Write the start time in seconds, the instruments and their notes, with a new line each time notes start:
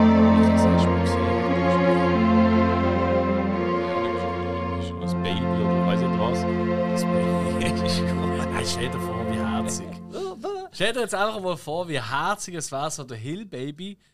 Already playing: double bass section F2, harp F3 C4 D#4 A4, cello section A3, viola section C4, violin section D#4 D5
0.21 violin section D#4
0.65 harp F3 C#4
0.73 harp F4
0.78 viola section A#3, harp A#4
0.84 cello section F3, violin section F4 C#5
1.46 viola section C#4
2.15 cello section A3, viola section C4, violin section C5
2.84 cello section G3
3.53 cello section F3, viola section A#3, violin section F4 C#5
5.01 double bass section F2, harp F3, cello section F3, viola section A3, violin section F4 C5
5.09 harp C4
5.15 harp F4
5.22 harp A4
5.30 harp F5